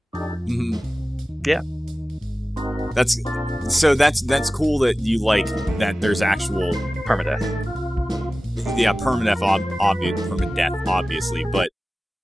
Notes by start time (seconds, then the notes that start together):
0.13 F2 D4 D#4 G4 A4, open hi-hat
0.49 closed hi-hat
0.71 snare, open hi-hat
0.83 C2, open hi-hat
1.19 closed hi-hat
1.29 D#2
1.41 E2
1.52 D#2, open hi-hat
1.87 closed hi-hat
2.10 open hi-hat
2.21 G#1, open hi-hat
2.56 C4 D#4 F#4 A#4, closed hi-hat
2.79 open hi-hat
2.91 A#1, open hi-hat
3.25 C4 D4 F4 A4, closed hi-hat
3.49 open hi-hat
3.60 F1, open hi-hat
3.95 closed hi-hat
4.06 A1
4.17 F1, open hi-hat
4.29 G1 A#3 D4 F4 A4, open hi-hat
4.64 closed hi-hat
4.85 A#1, open hi-hat
4.98 C2, open hi-hat
5.32 A#3 D#4 E4 A#4
5.44 snare
5.56 snare
5.67 F2 D#3 A3 D4, kick, crash
6.02 D#3 A3 D4, snare, closed hi-hat
6.24 D#4, open hi-hat
6.35 C2, open hi-hat
6.39 F4
6.61 A4
6.71 C5, snare, closed hi-hat
6.94 C5, open hi-hat
7.05 A1 B4, open hi-hat
7.31 A4
7.41 D#3 A3 D4 A4, snare, closed hi-hat
7.63 F4, open hi-hat
7.75 C2, open hi-hat
7.97 kick
8.10 snare, closed hi-hat
8.32 open hi-hat
8.44 A#1, open hi-hat
8.55 snare
8.66 G#3 D4 G4, snare
8.78 snare, closed hi-hat
9.00 G#1 D4
9.12 F2 F4, open hi-hat
9.36 A#4
9.47 C5, snare, closed hi-hat
9.70 C5, open hi-hat
9.81 F2 B4, open hi-hat
10.04 D#3 A3 D4 A4
10.16 A4, snare, closed hi-hat
10.38 F4, kick, ride
10.50 C2
10.74 A4
10.85 G#4, snare, closed hi-hat
11.07 A4, open hi-hat
11.20 A#1 A#4, open hi-hat
11.45 G#4
11.54 G#3 D4 G4, snare, closed hi-hat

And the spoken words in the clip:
Mm-hmm. Yeah that's so that's that's cool that you like that there's actual permadeath. Yeah, permadeath, ob- obvi- permadeath, obviously, but